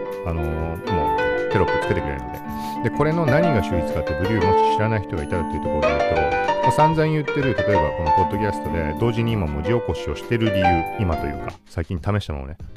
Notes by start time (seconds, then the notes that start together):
Already playing: G3 B3
0.05 G2 B4
0.36 F4
0.51 G3
0.84 B3 A4
1.01 D3
1.18 B4
1.32 F4
1.50 G3 A4
1.68 B4
1.82 F4 C5
1.98 D3 F#4
2.28 F#4
2.44 A3
2.76 D4
2.93 A2
3.25 F#4 D5
3.41 A3 F5
3.72 C5
3.89 D3 C5
4.07 C5
4.21 F#4 A#4
4.37 A3
4.41 A4
4.68 D4
4.85 A2
5.15 F#4
5.31 A3
5.65 C5
5.81 G2 G3 B3 F4 B4 D5 F5
5.99 D5 F5
6.13 F4 B4 G5
6.30 G3 B4 G5
6.48 D5 A#5
6.62 B3 D5 A#5
6.78 C3 A#4 A#5
7.07 G4
7.24 G3 A#4
7.42 C5
7.55 E4 D5
7.72 D3 C5 A#5
8.04 F#4 A5
8.21 A3
8.52 D4
8.68 A2
9.00 F#4
9.16 E3
9.47 F#3
9.64 G2 B4
9.96 F4
10.13 G3
10.44 B3 D5
10.61 D3 G5
10.92 F4
11.09 A2 F5
11.39 B2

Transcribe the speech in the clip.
あのー、もうテロップつけてくれるので。で、これの何が秀逸かってブリューもし知らない人がいたらっていうところで言うと、もう散々言ってる、例えばこのポッドキャストで同時に今文字起こしをしてる理由、今というか、最近試したものね。